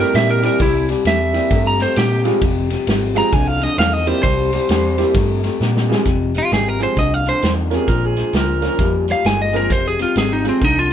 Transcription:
Already playing: C3 G3 A3 A#3 C4 E4 G4
0.00 A#4
0.14 A#2 C3 A#3 E5, snare, ride
0.30 A#4
0.42 C3 G3 A#3 C4 E4 G4 A#4, snare, ride
0.60 C2 C3 G3 E4, kick, snare, ride
0.89 C3 G3, snare, ride
1.05 E2 C3 G3 E5, snare, ride
1.33 C3 G3 A#3 C4 E4 G4, snare, ride
1.51 G2 C3 A3, kick, snare, ride
1.67 A#5
1.79 C3 A3 C5, snare, ride
1.96 A#2 C3 A#3 G4, snare, ride
2.24 C3 F3 G3 G#3 C4 F4 G#4, snare, ride
2.42 F1 F2 C3, kick, snare, ride
2.70 F2 C3, snare, ride
2.87 G#1 F2 C3, snare, ride
3.15 F2 C3 F3 G#3 C4 F4 G#4 A#5, snare, ride
3.32 C2 F2 D3 G#5, kick, snare, ride
3.48 F5
3.60 F2 D3 D#5, snare, ride
3.78 E2 F2 D#3 F5, snare, ride
3.93 D#5
4.06 F2 C3 G3 A#3 C4 E4 G4 C5, snare, ride
4.23 C2 C3 G3 C5, kick, snare, ride
4.53 C3 G3, snare, ride
4.69 E2 C3 G3, snare, ride
4.98 C3 G3 A#3 C4 E4 G4, snare, ride
5.14 G2 C3 A3, kick, snare, ride
5.43 C3 A3, snare, ride
5.60 A#2 C3 A#3, snare
5.77 snare
5.88 C3 F3 G3 G#3 C4 F4 G#4, snare
6.05 F1 F2 C3, kick, snare, closed hi-hat
6.34 F2 C3 F4, snare, closed hi-hat
6.51 G#1 F2 C3 G#4, snare, closed hi-hat
6.68 A#4
6.79 F2 C3 F3 G#3 C4 F4 G#4, snare, closed hi-hat
6.83 C5
6.97 C2 F2 D3 D#5, kick, snare, closed hi-hat
7.14 F5
7.26 F2 D3 C5, snare, closed hi-hat
7.42 E2 F2 D#3, snare, closed hi-hat
7.70 F2 C3 F3 A#3 C#4 F4 A#4, snare, closed hi-hat
7.76 G#4
7.88 A#1 A#2 F3 A#4, kick, snare, closed hi-hat
8.06 G#4
8.17 A#2 F3, snare, closed hi-hat
8.33 C#2 A#2 F3 A#4, snare, closed hi-hat
8.61 A#2 F3 A#3 C#4 F4 A#4, snare, closed hi-hat
8.67 A#4
8.79 F2 A#2 G3, kick, snare, closed hi-hat
9.08 A#2 G3 F5, snare, closed hi-hat
9.25 G1 A#2 G#3 G#5, snare, closed hi-hat
9.42 D#5
9.53 A#2 F3 G#3 C4 F4 A#4, snare, closed hi-hat
9.70 F1 F2 C3 C5, kick, snare, closed hi-hat
9.88 G#4
9.99 F2 C3 F4, snare, closed hi-hat
10.16 G#1 F2 C3 G#4, snare, closed hi-hat
10.33 D#4
10.43 F2 C3 F3 G#3 C4 F4 G#4, snare, closed hi-hat
10.49 C4
10.61 C2 F2 D3 D#4, kick, snare, closed hi-hat
10.79 F4

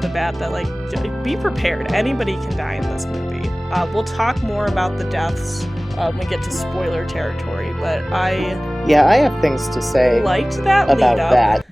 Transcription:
Already playing: C2 B2 C3 E3 G3 E4 G4 E5
0.02 E5, snare, closed hi-hat
0.27 G#4
0.34 A4, closed hi-hat
0.64 B1 B4, kick, closed hi-hat
0.94 C2 C3 E3 A3 C4 E4 G4 C5, kick, closed hi-hat
1.28 closed hi-hat
1.52 B4
1.57 A4, kick, closed hi-hat
1.88 C2 C3 D#3 A#3 D4 E4 A4 D5, snare, closed hi-hat
1.92 G4
1.97 E3
2.21 A4, closed hi-hat
2.50 G1 G4, kick, closed hi-hat
2.78 C4 F4, kick
2.82 F1 F3 C4 G4 A4 E5, closed hi-hat
3.14 F4, closed hi-hat
3.44 A4, kick, closed hi-hat
3.75 A4, snare, closed hi-hat
4.07 closed hi-hat
4.36 F1, kick, closed hi-hat
4.64 G1 G2 B3 F4 B4, kick, closed hi-hat
4.68 F3 B3 D4 G4 D5
4.99 closed hi-hat
5.29 kick, closed hi-hat
5.60 snare, closed hi-hat
5.77 snare
5.90 G5, closed hi-hat, high tom
6.06 mid tom
6.22 G1 B4 A5, closed hi-hat, mid tom
6.38 floor tom
6.51 F1 F3 C4 E4 C5
6.55 F3 C4 E4 A4 E5
7.14 E1 E4 B4
7.78 A4
7.95 C5
8.07 G1 A4 C5
8.37 A#1 D3 F3 A#3 D4 F4
8.41 A#3 D4 A#4 D5 A5
8.87 G4
9.01 A1 A4
9.93 A#1 A#4 C5
10.23 C2 E3 G3 C4 E4 G4 C5 D5
10.27 E4 G4 B5
10.56 C5
10.87 B1 B4
11.17 E4 A4 C5

